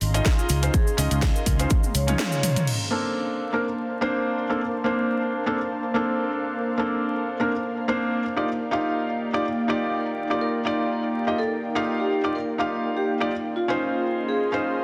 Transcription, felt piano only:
0.14 C#4 D#4 F4 D#5
0.62 C#4 D#4 F4 C5
0.97 C#4 D#4 F4 D#5
1.59 C#4 D#4 F4 C5
2.07 C#4 D#4 F4 C#5
2.91 A#3 C4 D4 A4
3.53 A#3 C4 D4 A#4
4.01 A#3 C4 D4 C5
4.49 A#3 C4 D4 A4
4.84 A#3 C4 D4 C5
5.46 A#3 C4 D4 A4
5.94 A#3 C4 D4 A4
6.78 A#3 C4 D4 A4
7.40 A#3 C4 D4 A#4
7.88 A#3 C4 D4 C5
8.36 D#4 F4 G4 D5
8.71 D#4 F4 G4 F5
9.33 D#4 F4 G4 D5
9.68 D#4 F4 G4 D5
10.30 D#4 F4 G4 D5
10.65 D#4 F4 G4 D5
11.27 D#4 F4 G4 D#5
11.75 D#4 F4 G4 F5
12.24 D#4 F4 G4 D5
12.58 D#4 F4 G4 F5
13.20 D#4 F4 G4 D5
13.68 C#4 D#4 F4 C5
14.52 C#4 D#4 F4 C5

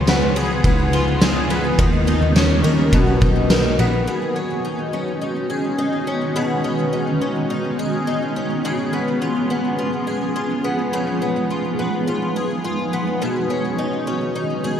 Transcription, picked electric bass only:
Already playing: C#2
0.64 C#2
1.79 D#2
2.21 D#2
2.64 D#2
2.93 B1
3.22 B1
3.79 A#1

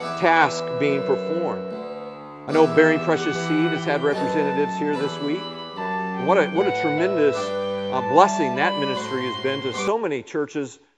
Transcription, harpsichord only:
Already playing: B3
0.00 E2 E4 G4
0.88 F#2
1.71 D2
2.49 B3 E4 G4
2.54 E2
3.34 E3
4.11 A3 D#4 F#4
4.15 F#2
4.93 E2 E4 B4
5.77 F#2
6.57 A2
7.33 G2 D4 B4
8.16 G3
8.93 A2 F#4 C5
9.72 B3 G4 B4
9.77 G2

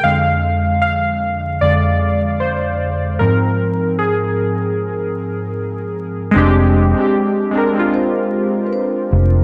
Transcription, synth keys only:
0.04 F2 D3 G#3 F5
0.82 F5
1.61 F2 D3 G#3 D5
2.40 C5
3.19 G#2 F3 C4 A#4
3.99 G#4
6.31 G#3 C4
6.35 D4 G4
6.94 G#3 C4
6.98 D4 G4
7.51 G#3 C4
7.55 D4 A#4
7.73 G#3 C4
7.77 D4 F4

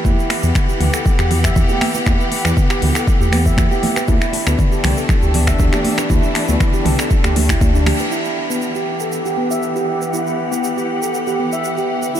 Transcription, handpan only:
0.05 E4
0.43 B3
0.69 G4
0.94 A4
1.19 G4
1.31 B3
1.44 E5
1.70 G4
1.95 B4
2.06 E4
2.45 B3
2.70 G4
2.95 A4
3.21 G4
3.33 B3
3.46 E5
3.71 G4
3.97 B4
4.08 E4
4.47 B3
4.72 G4
4.97 A4
5.22 G4
5.34 B3
5.48 E5
5.73 G4
5.98 B4
6.10 E4
6.49 B3
6.74 G4
6.99 A4
7.24 G4
7.36 G4
7.49 E4
7.75 D4
7.87 G4
8.00 B4
8.12 E4
8.50 B3
8.75 G4
9.01 A4
9.26 G4
9.38 B3
9.51 E5
9.76 G4
10.01 B4
10.13 E4
10.52 B3
10.77 G4
11.02 A4
11.27 G4
11.39 B3
11.53 E5
11.78 G4
12.03 B4
12.15 E4

